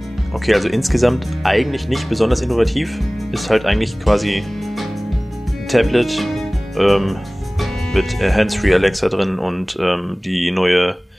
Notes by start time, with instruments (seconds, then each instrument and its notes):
Already playing: fingered electric bass A#1, cello G#3
0.01 nylon-string guitar C#4 E4 A#4, shaker
0.17 fingered electric bass C#2, nylon-string guitar F#3 C#4 E4 A#4, cello F#3, kick
0.37 shaker
0.53 fingered electric bass F#1, nylon-string guitar F#3 C#4 E4 A#4, cross-stick, shaker
0.73 shaker
0.88 fingered electric bass D#2, nylon-string guitar F#3 C#4 D#4 A#4, kick, shaker
1.08 nylon-string guitar C#4 D#4 A#4, shaker
1.24 fingered electric bass D#2, nylon-string guitar D#3 F#3 C#4 D#4 A#4, cello D#3, shaker
1.44 shaker
1.59 nylon-string guitar F#3 C#4 D#4 A#4
1.79 fingered electric bass D#2, nylon-string guitar C#4 D#4 A#4, shaker
1.94 nylon-string guitar D#3 F#3 C#4 D#4 A#4, cello D#3, cross-stick, shaker
2.14 shaker
2.30 fingered electric bass C#2, kick, shaker
2.50 shaker
2.65 cello G#3, kick, shaker
2.85 nylon-string guitar C#4 D#4 A#4, shaker
3.00 fingered electric bass A#1, nylon-string guitar F#3 C#4 D#4 A#4, kick, shaker
3.19 nylon-string guitar C#4 D#4 A#4, shaker
3.35 nylon-string guitar D#3 F#3 C#4 D#4 A#4, cello F#3, cross-stick, shaker
3.55 shaker
3.71 fingered electric bass F#1, nylon-string guitar F#3 C#4 D#4 A#4, kick
3.90 nylon-string guitar C#4 D#4 A#4, shaker
4.06 fingered electric bass G#1, nylon-string guitar G#2 E3 G#3 C#4 D#4 G#4, kick, crash
4.26 shaker
4.42 cello G#3, shaker
4.61 nylon-string guitar G#3 C#4 D#4 G#4, shaker
4.76 nylon-string guitar G#2 E3 G#3 C#4 D#4 G#4, cross-stick, shaker
4.96 shaker
5.11 fingered electric bass A#1, nylon-string guitar G#3 C#4 D#4 G#4, kick
5.30 nylon-string guitar G#3 C#4 D#4 G#4, shaker
5.47 cello C#4, kick, shaker
5.66 nylon-string guitar G#3 C#4 D#4 G#4, shaker
5.82 fingered electric bass G#1, nylon-string guitar G#3 C#4 D#4 G#4, cello D#4, kick, shaker
6.02 shaker
6.17 nylon-string guitar G#2 E3 G#3 C#4 D#4 G#4, cross-stick, shaker
6.36 nylon-string guitar G#3 C#4 D#4 G#4, shaker
6.52 fingered electric bass G#1, nylon-string guitar F#3 B3 F#4 G#4, cello C#4, kick, shaker
6.72 shaker
6.88 fingered electric bass G#1, nylon-string guitar G#2 C#3 F#3 B3 F#4 G#4, shaker
7.08 shaker
7.24 cross-stick, shaker
7.41 nylon-string guitar F#3 B3 F#4 G#4, shaker
7.58 nylon-string guitar G#2 C#3 F#3 B3 F#4 G#4, cross-stick, shaker
7.62 cello B3
7.77 nylon-string guitar F#3 B3 F#4 G#4, shaker
7.93 fingered electric bass F#1, nylon-string guitar F#3 B3 F#4 G#4, kick, shaker
8.12 nylon-string guitar F#3 B3 F#4 G#4, shaker
8.29 cello G#3, kick, shaker
8.47 nylon-string guitar F#3 B3 F#4 G#4, shaker
8.64 fingered electric bass G#1, nylon-string guitar F#3 B3 F#4 G#4, cello F#3, kick
8.83 shaker